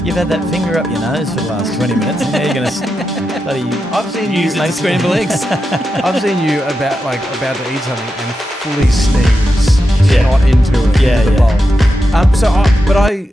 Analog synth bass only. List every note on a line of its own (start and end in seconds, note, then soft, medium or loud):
0.10 0.18 A1 loud
0.21 0.28 A1 medium
0.42 0.50 G1 medium
0.53 0.60 G1 loud
0.63 0.71 G1 medium
0.85 0.92 G1 medium
0.95 1.03 G1 loud
1.06 1.14 G1 medium
1.27 1.35 G1 medium
1.38 1.45 G1 loud
1.49 1.56 G1 medium
1.70 1.77 F1 medium
1.80 1.88 G1 loud
1.91 1.99 G1 medium
2.12 2.20 G1 medium
2.23 2.31 G1 loud
2.34 2.41 G1 loud
2.55 2.62 G1 medium
2.66 2.73 G1 loud
2.76 2.84 G1 medium
2.97 3.05 G1 medium
3.08 3.16 G1 loud
3.19 3.26 G2 medium
3.40 3.48 A1 medium
3.51 3.58 A1 loud
3.61 3.69 A1 medium
3.83 3.90 G1 medium
3.93 4.01 G1 loud
4.04 4.11 G1 medium
4.25 4.33 G1 medium
4.36 4.43 G1 loud
4.46 4.54 G1 medium
4.68 4.75 G1 medium
4.78 4.86 G1 loud
4.89 4.96 G1 medium
5.10 5.18 G1 medium
5.21 5.28 G1 loud
5.31 5.39 G1 medium
5.53 5.60 G1 medium
5.63 5.71 G1 loud
5.74 5.82 G1 medium
5.95 6.03 G1 medium
6.06 6.13 G1 loud
6.17 6.24 G1 loud
6.38 6.45 G1 medium
6.49 6.56 G1 loud
6.59 6.67 G2 medium
6.80 6.88 A1 medium
6.91 6.99 A1 loud
7.02 7.09 A1 medium
7.23 7.31 G1 medium
7.34 7.41 G1 loud
7.44 7.52 G1 medium
7.66 7.73 G1 medium
7.76 7.84 G1 loud
7.87 7.94 G1 loud
8.08 8.16 G1 medium
8.19 8.26 G1 loud
8.29 8.37 G1 medium
8.51 8.58 G1 medium
8.61 8.69 G1 loud
8.72 8.79 G1 medium
8.93 9.01 G1 medium
9.04 9.11 G1 loud
9.14 9.22 G1 medium
9.36 9.43 G1 medium
9.46 9.54 G1 loud
9.57 9.65 G1 loud
9.78 9.86 G1 medium
9.89 9.96 G1 loud
10.00 10.07 G2 medium
10.21 10.28 A1 medium
10.31 10.39 A1 loud
10.42 10.50 A1 loud
10.63 10.71 G1 medium
10.74 10.82 G1 loud
10.85 10.92 G1 loud
11.06 11.13 G1 medium
11.17 11.24 G1 loud
11.27 11.35 G1 loud
11.49 11.56 G1 medium
11.59 11.67 G1 loud
11.70 11.77 G1 medium
11.91 11.99 F1 medium
12.02 12.09 G1 loud
12.12 12.20 G1 medium
12.34 12.41 G1 medium
12.44 12.52 G1 loud
12.55 12.62 G1 loud
12.76 12.84 G1 medium
12.87 12.94 G1 loud
12.98 13.05 G1 medium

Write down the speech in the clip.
You've had that finger up your nose for the last 20 minutes, and now you're going to bloody. I've seen you. Use it to make some- eggs. I've seen you about like about to eat something and fully sneeze, Yeah. not into it, Yeah, into the yeah. bowl. Um. So, I, but I.